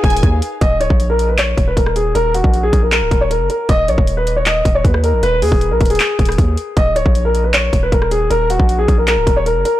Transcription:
Already playing: flute section D#4 B4 F5 G#5, grand piano G#4
0.04 808-style bass D#1, violin section G#5, kick, closed hi-hat
0.10 closed hi-hat
0.17 closed hi-hat
0.23 808-style bass D#2, kick, closed hi-hat
0.42 closed hi-hat
0.61 808-style bass D#1, grand piano D#5, kick, closed hi-hat
0.80 808-style bass C#1, grand piano C#5, closed hi-hat
0.90 808-style bass A#1, kick
1.00 closed hi-hat
1.10 grand piano A#4
1.19 closed hi-hat
1.29 grand piano B4
1.38 grand piano C#5, clap, closed hi-hat
1.57 808-style bass D#1, kick, closed hi-hat
1.67 grand piano B4
1.77 808-style bass D#1, grand piano A#4, kick, closed hi-hat
1.86 cross-stick
1.96 grand piano G#4, closed hi-hat
2.15 808-style bass D#1, grand piano A#4, closed hi-hat
2.34 grand piano F#4, closed hi-hat
2.44 808-style bass A#1, kick
2.54 closed hi-hat
2.63 grand piano G#4
2.73 808-style bass A#1, kick, closed hi-hat
2.82 grand piano A#4
2.92 grand piano A#4, clap, closed hi-hat
3.02 808-style bass C#1
3.11 808-style bass D#1, kick, closed hi-hat
3.21 grand piano C#5
3.31 grand piano A#4, closed hi-hat
3.40 808-style bass F#1
3.50 grand piano A#4, closed hi-hat
3.69 808-style bass D#1, grand piano D#5, kick, closed hi-hat
3.88 808-style bass A#1, grand piano C#5, closed hi-hat
3.98 808-style bass D#1, kick
4.07 closed hi-hat
4.17 grand piano B4
4.27 closed hi-hat
4.36 grand piano C#5
4.46 grand piano D#5, clap, closed hi-hat
4.65 808-style bass D#1, kick, closed hi-hat
4.75 grand piano C#5
4.84 808-style bass D#2, grand piano B4, kick, closed hi-hat
4.94 cross-stick
5.04 grand piano A#4, closed hi-hat
5.13 808-style bass A#1
5.23 808-style bass D#1, grand piano B4, closed hi-hat
5.42 808-style bass D#2, grand piano G#4, open hi-hat
5.52 808-style bass D#1, kick
5.61 closed hi-hat
5.71 808-style bass A#1, grand piano A#4
5.81 808-style bass D#1, kick, closed hi-hat
5.85 closed hi-hat
5.90 grand piano G#4, closed hi-hat
5.95 closed hi-hat
6.00 clap, closed hi-hat
6.19 808-style bass D#1, kick, closed hi-hat
6.25 cross-stick, closed hi-hat
6.32 closed hi-hat
6.38 808-style bass D#2, kick, closed hi-hat
6.57 closed hi-hat
6.77 808-style bass D#1, grand piano D#5, kick, closed hi-hat
6.96 808-style bass C#1, grand piano C#5, closed hi-hat
7.06 808-style bass A#1, kick
7.15 closed hi-hat
7.25 grand piano A#4
7.35 closed hi-hat
7.44 grand piano B4
7.54 grand piano C#5, clap, closed hi-hat
7.73 808-style bass D#1, kick, closed hi-hat
7.83 grand piano B4
7.92 808-style bass D#1, grand piano A#4, kick, closed hi-hat
8.02 cross-stick
8.11 grand piano G#4, closed hi-hat
8.30 808-style bass D#1, grand piano A#4, closed hi-hat
8.50 grand piano F#4, closed hi-hat
8.59 808-style bass A#1, kick
8.69 closed hi-hat
8.79 grand piano G#4
8.88 808-style bass A#1, kick, closed hi-hat
8.98 grand piano A#4
9.07 grand piano A#4, clap, closed hi-hat
9.17 808-style bass C#1
9.27 808-style bass D#1, kick, closed hi-hat
9.36 grand piano C#5
9.46 grand piano A#4, closed hi-hat
9.56 808-style bass F#1
9.65 grand piano A#4, closed hi-hat

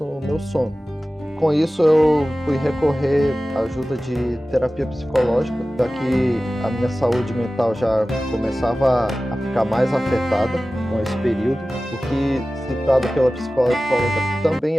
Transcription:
Already playing: nylon-string guitar G3 D4 G4 B4
0.22 fingered electric bass G1, nylon-string guitar G3
0.54 nylon-string guitar D4
0.87 fingered electric bass G1, nylon-string guitar G4
1.19 cello G3, nylon-string guitar D4
1.52 nylon-string guitar G4
1.85 cello B3, nylon-string guitar B4
2.18 fingered electric bass F1, nylon-string guitar F3, cello C4
2.51 nylon-string guitar A3
2.84 fingered electric bass F1, nylon-string guitar C4
3.17 nylon-string guitar A3, cello C4, cajon slap
3.50 nylon-string guitar C4, cajon slap
3.66 cajon slap
3.83 nylon-string guitar G4, cajon bass
3.99 cajon bass
4.15 fingered electric bass D2, nylon-string guitar D3, tonewheel organ D3 A3 F4, cajon bass
4.48 nylon-string guitar F3, cajon slap
4.81 fingered electric bass D2, nylon-string guitar A3, cajon slap
5.15 nylon-string guitar F3, cello A3, cajon slap
5.47 nylon-string guitar A3, cajon slap
5.79 cello C4, nylon-string guitar D4, cajon bass
6.12 fingered electric bass G1, nylon-string guitar G2, tonewheel organ G3 D4 B4, cello B3, cajon bass
6.45 nylon-string guitar G3
6.77 fingered electric bass G1, nylon-string guitar B3
7.11 nylon-string guitar G3, cello B3, cajon slap
7.43 nylon-string guitar B3, cajon slap
7.75 nylon-string guitar D4, cajon bass
8.09 fingered electric bass C2, nylon-string guitar C3 E4, tonewheel organ E4 C5 G5, violin section C5, cajon bass
8.42 nylon-string guitar G3, violin section A4, cajon slap
8.74 fingered electric bass C2, nylon-string guitar C4, violin section G4, cajon slap
9.08 nylon-string guitar G3, cajon slap
9.41 cello G3, nylon-string guitar E4, cajon slap
9.73 nylon-string guitar G3, cello C4, cajon bass
10.06 fingered electric bass F1, nylon-string guitar F3 F4, tonewheel organ F4, cajon bass
10.39 nylon-string guitar G3, cajon slap
10.56 cello B3
10.72 fingered electric bass F1, cello A3, nylon-string guitar C4
11.04 nylon-string guitar G3, cello G3, cajon slap
11.37 nylon-string guitar F4, cajon slap
11.70 nylon-string guitar G3, violin section C5, cajon bass
12.02 fingered electric bass D2, nylon-string guitar D3 F4, tonewheel organ F4 D5 A5, violin section B4, cajon bass
12.35 nylon-string guitar A3, violin section A4, cajon slap
12.68 fingered electric bass D2, nylon-string guitar C4, violin section C5
13.02 nylon-string guitar A3, cajon slap
13.34 cello A3, nylon-string guitar F4, cajon slap
13.66 nylon-string guitar A3, cello D4, cajon bass
13.99 fingered electric bass G1, nylon-string guitar G2 D4, tonewheel organ G4, cajon bass
14.32 nylon-string guitar G3
14.51 cello C4

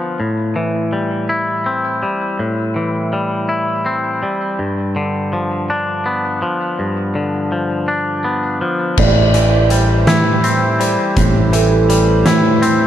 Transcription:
Already playing: clean electric guitar D3 F3 B3 F4
0.20 clean electric guitar A2
0.56 clean electric guitar E3
0.93 clean electric guitar G3
1.29 clean electric guitar E4
1.66 clean electric guitar C4
2.03 clean electric guitar G3
2.39 clean electric guitar A2
2.76 clean electric guitar E3
3.13 clean electric guitar G3
3.49 clean electric guitar E4
3.86 clean electric guitar C4
4.23 clean electric guitar G3
4.59 clean electric guitar G2
4.96 clean electric guitar D3
5.33 clean electric guitar F3
5.70 clean electric guitar D4
6.06 clean electric guitar B3
6.42 clean electric guitar F3
6.79 clean electric guitar G2
7.15 clean electric guitar D3
7.52 clean electric guitar F3
7.88 clean electric guitar D4
8.24 clean electric guitar B3
8.61 clean electric guitar F3
8.97 picked electric bass A1, clean electric guitar A2, accordion E3 A3 G4 C5, vibraphone D5, kick, crash
9.34 clean electric guitar E3, closed hi-hat
9.70 clean electric guitar G3, vibraphone C5, closed hi-hat
10.07 picked electric bass A2, clean electric guitar E4, snare, closed hi-hat
10.44 clean electric guitar C4, closed hi-hat
10.80 clean electric guitar G3, vibraphone C5, closed hi-hat
11.17 picked electric bass A1, clean electric guitar A2, kick, closed hi-hat
11.53 clean electric guitar E3, vibraphone A4, closed hi-hat
11.90 clean electric guitar G3, closed hi-hat
12.26 picked electric bass A2, clean electric guitar E4, snare, closed hi-hat
12.62 clean electric guitar C4, vibraphone C5, closed hi-hat

